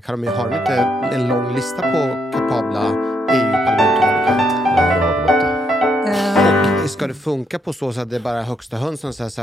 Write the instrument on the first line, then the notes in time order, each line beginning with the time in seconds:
grand piano
0.27 G2 D5
0.52 E5
0.66 F#5
0.77 B3 D4 G4 G5
1.03 E5
1.29 B3 D4 G4 D5
1.55 B4
1.82 C3 E5
2.33 A3 C4 E4
2.81 A3 C4 E4
3.28 C3 E5
3.53 F#5
3.67 G5
3.79 A3 D4 F#4 A5
4.02 F#5
4.27 B2 B3 D4 G4 G5
4.39 A5
4.65 G5
4.77 D3 F#5
4.90 E5
5.01 D5
5.28 C4 D4 A4 F#5
5.69 E5
5.81 C4 D4 A4 F#5
6.36 G2 D3 B3 D4 G4 B4 B5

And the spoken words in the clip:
Kan de, har de inte en lång lista på kapabla EU-parlamentariker? Nej, det har de inte. Ehm, Och ska det funka på så att det är bara högsta hönsen säger så